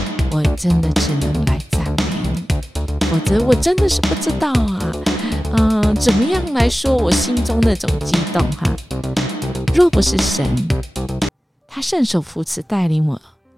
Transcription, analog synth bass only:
0.19 C2
0.45 D2
0.70 D2
0.83 D2
0.96 D2
1.22 D2
1.34 D2
1.47 D2
1.73 D2
1.86 D2
1.99 D2
2.24 C2
2.50 D2
2.76 D2
2.88 D2
3.01 D2
3.27 D2
3.40 D2
3.52 D2
3.78 D2
3.91 D2
4.04 D2
4.29 C2
4.55 D2
4.80 D2
4.93 D2
5.06 D2
5.32 D2
5.45 D2
5.58 D2
5.83 D2
5.96 D2
6.09 D2
6.34 C2
6.60 D2
6.86 D2
6.99 D2
7.11 D2
7.37 D2
7.50 D2
7.63 D2
7.88 D2
8.01 D2
8.14 D2
8.39 B1
8.65 C2
8.91 C2
9.04 C2
9.16 C2
9.42 C2
9.55 C2
9.68 C2
9.93 C2
10.06 C2
10.19 C2
10.45 B1
10.70 C2
10.96 C2
11.09 C2
11.22 C2

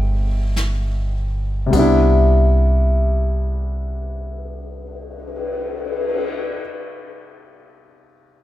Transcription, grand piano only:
Already playing: D3 E3 G3 B3 E5 G5
1.66 C3 G3
1.73 B3 D4
1.79 E4

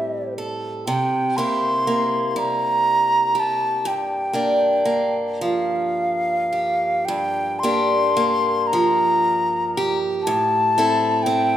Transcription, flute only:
Already playing: E5
0.87 G5
1.37 C6
2.31 C6
2.39 A#5
3.40 A5
3.87 G5
5.42 F5
7.05 G5
7.59 C6
8.67 A#5
10.23 A5
11.23 G5

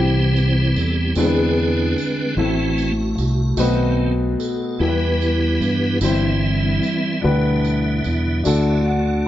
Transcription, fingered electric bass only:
Already playing: C2
0.76 E2
1.16 E2
2.37 A1
3.18 C2
3.57 B1
4.80 E2
5.61 G2
6.01 G1
7.24 D2
8.06 E2
8.46 D2

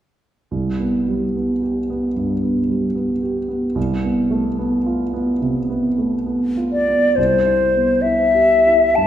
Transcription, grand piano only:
0.51 C2
0.79 B3
1.08 G3
1.36 B3
1.63 G4
1.90 B3
2.16 G2
2.43 B3
2.69 G3
2.95 B3
3.22 G4
3.49 B3
3.75 C2
4.03 B3
4.31 A3
4.59 B3
4.86 F4
5.14 B3
5.42 C3
5.70 B3
5.98 A3
6.26 B3
6.57 F4
6.88 B3
7.17 C2
7.45 E4
7.74 B3
8.04 E4
8.34 G4
8.67 E4
8.98 G2

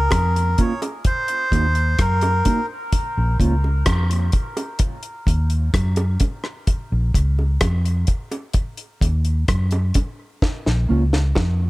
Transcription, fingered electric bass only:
0.13 F2
1.52 D#2
1.99 F#2
3.18 A#1
3.40 C#2
3.87 F2
5.27 D#2
5.74 F#2
6.92 A#1
7.15 C#2
7.62 F2
9.02 D#2
9.49 F#2
10.67 A#1
10.90 C#2
11.37 F2

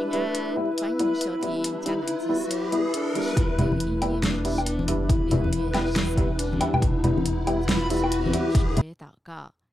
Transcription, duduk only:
Already playing: D4
0.56 E4
2.94 D4
3.37 E4
4.23 D4
5.10 E4
6.39 D4
6.82 E4
7.69 E4

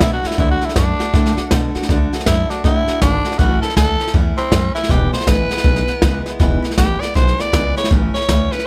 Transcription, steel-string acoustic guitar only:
0.00 D3 A3 D4 F#4
0.23 A3 D4 F#4
0.38 D3 A3 D4 F#4
0.61 A3 D4 F#4
0.75 D3 A3 D4 F#4
0.99 A3 D4 F#4
1.13 D3 A3 D4 F#4
1.37 A3 D4 F#4
1.51 D3 A3 D4 F#4
1.75 A3 D4 F#4
1.90 D3 A3 D4 F#4
2.13 A3 D4 F#4
2.26 D3 A3 D4 F#4
2.50 A3 D4 F#4
2.64 D3 A3 D4 F#4
2.87 A3 D4 F#4
3.01 D3 A3 D4 F#4
3.26 A3 D4 F#4
3.40 A2 E3 A3 C#4 E4
3.63 A3 C#4 E4
3.77 E3 A3 C#4 E4
4.00 A3 C#4 E4
4.14 A2 E3 A3 C#4 E4
4.38 A3 C#4 E4
4.52 E3 A3 C#4 E4
4.75 A3 C#4 E4
4.90 E2 B2 E3 G#3 B3 E4
5.12 E3 G#3 B3 E4
5.26 E3 G#3 B3 E4
5.49 E3 G#3 B3 E4
5.64 E2 B2 E3 G#3 B3 E4
5.87 E3 G#3 B3 E4
6.02 E3 G#3 B3 E4
6.26 E3 G#3 B3 E4
6.39 E2 B2 E3 G#3 B3 E4
6.62 E3 G#3 B3 E4
6.77 E3 G#3 B3 E4
7.00 E3 G#3 B3 E4
7.14 E2 B2 E3 G#3 B3 E4
7.38 E3 G#3 B3 E4
7.52 E3 G#3 B3 E4
7.76 E3 G#3 B3 E4
7.90 A2 E3 A3 C#4 E4
8.14 A3 C#4 E4
8.29 E3 A3 C#4 E4
8.53 A3 C#4 E4

